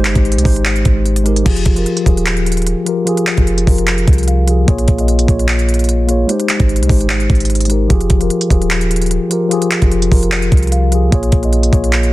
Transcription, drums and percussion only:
0.05 clap, closed hi-hat
0.15 kick, closed hi-hat
0.25 closed hi-hat
0.32 closed hi-hat
0.38 closed hi-hat
0.45 kick, open hi-hat
0.56 closed hi-hat
0.65 clap, closed hi-hat
0.76 closed hi-hat
0.85 kick, closed hi-hat
1.06 closed hi-hat
1.16 closed hi-hat
1.26 closed hi-hat
1.36 closed hi-hat
1.46 kick, closed hi-hat, crash
1.56 closed hi-hat
1.66 kick, closed hi-hat
1.76 closed hi-hat
1.86 closed hi-hat
1.97 closed hi-hat
2.06 kick, closed hi-hat
2.17 closed hi-hat
2.26 clap, closed hi-hat
2.37 closed hi-hat
2.46 closed hi-hat
2.52 closed hi-hat
2.57 closed hi-hat
2.62 closed hi-hat
2.67 closed hi-hat
2.86 closed hi-hat
3.07 closed hi-hat
3.17 closed hi-hat
3.26 clap, closed hi-hat
3.37 kick, closed hi-hat
3.47 closed hi-hat
3.58 closed hi-hat
3.67 kick, open hi-hat
3.78 closed hi-hat
3.87 clap, closed hi-hat
3.98 closed hi-hat
4.08 kick, closed hi-hat
4.13 closed hi-hat
4.18 closed hi-hat
4.23 closed hi-hat
4.28 closed hi-hat
4.48 closed hi-hat
4.68 kick, closed hi-hat
4.78 closed hi-hat
4.88 kick, closed hi-hat
4.98 closed hi-hat
5.08 closed hi-hat
5.19 closed hi-hat
5.28 kick, closed hi-hat
5.39 closed hi-hat
5.48 clap, closed hi-hat
5.59 closed hi-hat
5.69 closed hi-hat
5.74 closed hi-hat
5.79 closed hi-hat
5.84 closed hi-hat
5.89 closed hi-hat
6.09 closed hi-hat
6.29 closed hi-hat
6.40 closed hi-hat
6.49 clap, closed hi-hat
6.60 kick, closed hi-hat
6.69 closed hi-hat
6.76 closed hi-hat
6.83 closed hi-hat
6.89 kick, open hi-hat
7.01 closed hi-hat
7.09 clap, closed hi-hat
7.20 closed hi-hat
7.30 kick, closed hi-hat
7.35 closed hi-hat
7.40 closed hi-hat
7.45 closed hi-hat
7.50 closed hi-hat
7.55 closed hi-hat
7.61 closed hi-hat
7.65 closed hi-hat
7.70 closed hi-hat
7.90 kick, closed hi-hat
8.01 closed hi-hat
8.10 kick, closed hi-hat
8.21 closed hi-hat
8.30 closed hi-hat
8.41 closed hi-hat
8.50 kick, closed hi-hat
8.62 closed hi-hat
8.70 clap, closed hi-hat
8.81 closed hi-hat
8.91 closed hi-hat
8.96 closed hi-hat
9.02 closed hi-hat
9.06 closed hi-hat
9.11 closed hi-hat
9.31 closed hi-hat
9.51 closed hi-hat
9.62 closed hi-hat
9.71 clap, closed hi-hat
9.82 kick, closed hi-hat
9.91 closed hi-hat
10.02 closed hi-hat
10.12 kick, open hi-hat
10.23 closed hi-hat
10.31 clap, closed hi-hat
10.42 closed hi-hat
10.52 kick, closed hi-hat
10.57 closed hi-hat
10.63 closed hi-hat
10.67 closed hi-hat
10.72 closed hi-hat
10.92 closed hi-hat
11.12 kick, closed hi-hat
11.23 closed hi-hat
11.32 kick, closed hi-hat
11.43 closed hi-hat
11.53 closed hi-hat
11.63 closed hi-hat
11.73 kick, closed hi-hat
11.84 closed hi-hat
11.92 clap, closed hi-hat
12.03 closed hi-hat

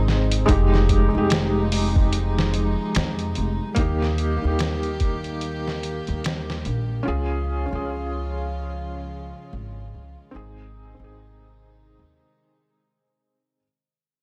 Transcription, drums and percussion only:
0.08 snare
0.31 closed hi-hat
0.48 kick, closed hi-hat
0.74 snare
0.89 kick, closed hi-hat
1.30 snare, closed hi-hat
1.72 open hi-hat
1.96 kick
2.13 closed hi-hat
2.39 snare
2.54 closed hi-hat
2.95 snare, closed hi-hat
3.19 closed hi-hat
3.35 closed hi-hat
3.76 kick, closed hi-hat
4.02 snare
4.18 closed hi-hat
4.59 snare, closed hi-hat
4.83 closed hi-hat
5.00 kick, closed hi-hat
5.24 closed hi-hat
5.41 closed hi-hat
5.67 snare
5.83 closed hi-hat
6.07 closed hi-hat
6.24 snare, closed hi-hat
6.50 snare
6.65 closed hi-hat

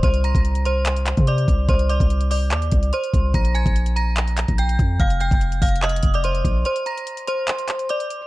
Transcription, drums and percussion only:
0.03 kick, closed hi-hat
0.14 closed hi-hat
0.24 closed hi-hat
0.35 kick, closed hi-hat
0.45 closed hi-hat
0.55 closed hi-hat
0.65 closed hi-hat
0.85 clap, closed hi-hat
0.96 closed hi-hat
1.06 clap, closed hi-hat
1.17 kick, closed hi-hat
1.27 closed hi-hat
1.38 closed hi-hat
1.48 kick, closed hi-hat
1.69 kick, closed hi-hat
1.79 closed hi-hat
1.90 closed hi-hat
2.00 kick, closed hi-hat
2.10 closed hi-hat
2.21 closed hi-hat
2.31 open hi-hat
2.51 clap, closed hi-hat
2.62 closed hi-hat
2.71 kick, closed hi-hat
2.83 closed hi-hat
2.93 closed hi-hat
3.04 closed hi-hat
3.14 kick, closed hi-hat
3.34 kick, closed hi-hat
3.45 closed hi-hat
3.55 closed hi-hat
3.66 kick, closed hi-hat
3.76 closed hi-hat
3.86 closed hi-hat
3.96 closed hi-hat
4.16 clap, closed hi-hat
4.28 closed hi-hat
4.37 clap, closed hi-hat
4.48 kick, closed hi-hat
4.58 closed hi-hat
4.69 closed hi-hat
4.79 kick, closed hi-hat
5.00 kick, closed hi-hat
5.10 closed hi-hat
5.21 closed hi-hat
5.31 kick, closed hi-hat
5.41 closed hi-hat
5.52 closed hi-hat
5.62 kick, closed hi-hat, open hi-hat
5.69 closed hi-hat
5.76 closed hi-hat
5.82 clap, closed hi-hat
5.89 closed hi-hat
5.96 closed hi-hat
6.03 kick, closed hi-hat
6.14 closed hi-hat
6.24 closed hi-hat
6.35 closed hi-hat
6.45 kick, closed hi-hat
6.65 closed hi-hat
6.76 closed hi-hat
6.86 closed hi-hat
6.98 closed hi-hat
7.07 closed hi-hat
7.17 closed hi-hat
7.27 closed hi-hat
7.47 clap, closed hi-hat
7.59 closed hi-hat
7.68 clap, closed hi-hat
7.79 closed hi-hat
7.89 closed hi-hat
8.00 closed hi-hat
8.10 closed hi-hat

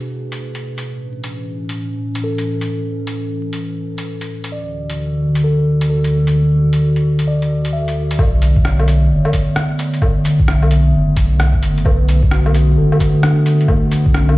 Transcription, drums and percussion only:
0.32 closed hi-hat
0.55 closed hi-hat
0.78 closed hi-hat
1.24 closed hi-hat
1.69 closed hi-hat
2.15 closed hi-hat
2.38 closed hi-hat
2.61 closed hi-hat
3.07 closed hi-hat
3.53 closed hi-hat
3.98 closed hi-hat
4.21 closed hi-hat
4.44 closed hi-hat
4.90 closed hi-hat
5.35 closed hi-hat
5.81 closed hi-hat
6.04 closed hi-hat
6.27 closed hi-hat
6.73 closed hi-hat
6.96 closed hi-hat
7.19 closed hi-hat
7.42 closed hi-hat
7.65 closed hi-hat
7.88 closed hi-hat
8.11 closed hi-hat
8.19 kick, low woodblock
8.42 closed hi-hat, cabasa
8.56 kick
8.65 cross-stick
8.79 low woodblock
8.88 closed hi-hat, cabasa
9.25 low woodblock
9.33 kick, closed hi-hat, cabasa
9.56 cross-stick
9.79 closed hi-hat, cabasa
9.94 closed hi-hat
10.02 kick, low woodblock
10.25 closed hi-hat, cabasa
10.39 kick
10.48 cross-stick
10.62 low woodblock
10.71 closed hi-hat, cabasa
11.16 kick, closed hi-hat, cabasa
11.40 cross-stick
11.54 kick
11.63 closed hi-hat, cabasa
11.78 closed hi-hat
11.85 kick, low woodblock
12.09 closed hi-hat, cabasa
12.23 kick
12.31 cross-stick
12.46 low woodblock
12.54 closed hi-hat, cabasa
12.92 low woodblock
13.00 kick, closed hi-hat, cabasa
13.23 cross-stick
13.46 closed hi-hat, cabasa
13.61 closed hi-hat
13.68 kick, low woodblock
13.92 closed hi-hat, cabasa
14.06 kick
14.14 cross-stick
14.29 low woodblock

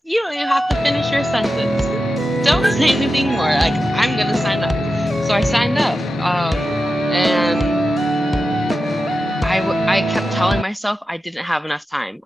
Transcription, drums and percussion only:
0.71 kick, open hi-hat
1.44 snare, open hi-hat
1.79 kick
2.16 open hi-hat
2.52 kick
2.89 snare, open hi-hat
3.08 snare
3.61 kick, open hi-hat
3.80 snare
4.33 snare, open hi-hat
4.70 kick
5.07 open hi-hat
5.43 kick
5.79 snare, open hi-hat
5.98 snare
6.52 kick, open hi-hat
7.24 snare, open hi-hat
7.61 kick
7.97 open hi-hat
8.33 kick
8.70 snare, open hi-hat
8.88 snare
9.42 kick, open hi-hat
10.15 snare, open hi-hat
10.51 kick

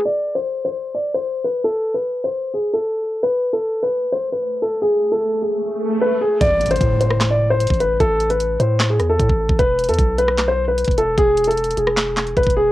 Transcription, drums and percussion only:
6.41 kick, closed hi-hat
6.61 closed hi-hat
6.66 closed hi-hat
6.71 closed hi-hat
6.76 closed hi-hat
6.81 kick, closed hi-hat
7.01 closed hi-hat
7.11 cross-stick
7.21 snare, clap, closed hi-hat
7.60 closed hi-hat
7.67 kick, closed hi-hat
7.74 closed hi-hat
7.80 closed hi-hat
8.00 kick, closed hi-hat
8.20 closed hi-hat
8.30 closed hi-hat
8.40 closed hi-hat
8.60 closed hi-hat
8.79 snare, clap, closed hi-hat
8.99 cross-stick, closed hi-hat
9.19 kick, closed hi-hat
9.29 kick
9.49 kick
9.59 kick, closed hi-hat
9.79 closed hi-hat
9.84 closed hi-hat
9.89 closed hi-hat
9.94 closed hi-hat
9.99 kick, closed hi-hat
10.19 closed hi-hat
10.28 cross-stick
10.38 snare, clap, closed hi-hat
10.78 closed hi-hat
10.85 kick, closed hi-hat
10.91 closed hi-hat
10.98 closed hi-hat
11.18 kick, closed hi-hat
11.37 closed hi-hat, open hi-hat
11.44 closed hi-hat
11.51 closed hi-hat
11.58 closed hi-hat
11.64 closed hi-hat
11.71 closed hi-hat
11.78 closed hi-hat
11.87 cross-stick
11.97 snare, clap, closed hi-hat
12.17 snare, clap, closed hi-hat
12.27 closed hi-hat
12.37 kick, closed hi-hat
12.44 kick, closed hi-hat
12.50 closed hi-hat

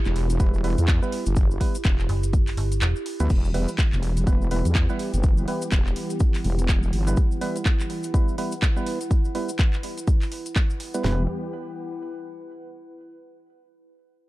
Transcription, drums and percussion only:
0.05 clap, cabasa
0.16 open hi-hat
0.30 closed hi-hat, cabasa
0.40 kick, closed hi-hat, cabasa
0.54 cabasa
0.64 open hi-hat
0.78 closed hi-hat, cabasa
0.88 kick, clap, closed hi-hat, cabasa
1.03 cabasa
1.12 open hi-hat
1.26 closed hi-hat, cabasa
1.36 kick, closed hi-hat, cabasa
1.51 cabasa
1.61 kick, open hi-hat
1.75 closed hi-hat, cabasa
1.84 kick, clap, closed hi-hat, cabasa
1.99 clap, cabasa
2.09 open hi-hat
2.23 closed hi-hat, cabasa
2.33 kick, closed hi-hat, cabasa
2.47 clap, open hi-hat, cabasa
2.57 open hi-hat
2.72 closed hi-hat, cabasa
2.81 clap, closed hi-hat, cabasa
2.96 cabasa
3.06 open hi-hat
3.20 closed hi-hat, cabasa
3.30 kick, closed hi-hat, crash, cabasa
3.45 cabasa
3.54 open hi-hat
3.68 closed hi-hat, cabasa
3.78 kick, clap, closed hi-hat, cabasa
3.93 clap, cabasa
4.03 open hi-hat
4.17 closed hi-hat, cabasa
4.27 kick, closed hi-hat, cabasa
4.42 cabasa
4.51 open hi-hat
4.65 closed hi-hat, cabasa
4.75 kick, clap, closed hi-hat, cabasa
4.89 cabasa
4.99 open hi-hat
5.14 closed hi-hat, cabasa
5.23 kick, closed hi-hat, cabasa
5.37 cabasa
5.48 open hi-hat
5.62 closed hi-hat, cabasa
5.72 kick, clap, closed hi-hat, cabasa
5.86 clap, cabasa
5.96 open hi-hat
6.10 closed hi-hat, cabasa
6.20 kick, closed hi-hat, cabasa
6.35 clap, open hi-hat, cabasa
6.44 open hi-hat
6.59 closed hi-hat, cabasa
6.69 kick, clap, closed hi-hat, cabasa
6.83 cabasa
6.93 open hi-hat
7.07 closed hi-hat, cabasa
7.17 kick, closed hi-hat, cabasa
7.32 cabasa
7.41 open hi-hat
7.56 closed hi-hat, cabasa
7.66 kick, clap, closed hi-hat, cabasa
7.80 clap, cabasa
7.90 open hi-hat
8.03 closed hi-hat, cabasa
8.14 kick, closed hi-hat, cabasa
8.28 cabasa
8.38 open hi-hat
8.52 closed hi-hat, cabasa
8.62 kick, clap, closed hi-hat, cabasa
8.77 cabasa
8.87 open hi-hat
9.01 closed hi-hat, cabasa
9.11 kick, closed hi-hat, cabasa
9.25 cabasa
9.35 open hi-hat
9.49 closed hi-hat, cabasa
9.59 kick, clap, closed hi-hat, cabasa
9.73 clap, cabasa
9.83 open hi-hat
9.98 closed hi-hat, cabasa
10.07 kick, closed hi-hat, cabasa
10.22 clap, open hi-hat, cabasa
10.32 open hi-hat
10.46 closed hi-hat, cabasa
10.56 kick, clap, closed hi-hat, cabasa
10.70 cabasa
10.80 open hi-hat
10.94 closed hi-hat, cabasa
11.04 snare, floor tom

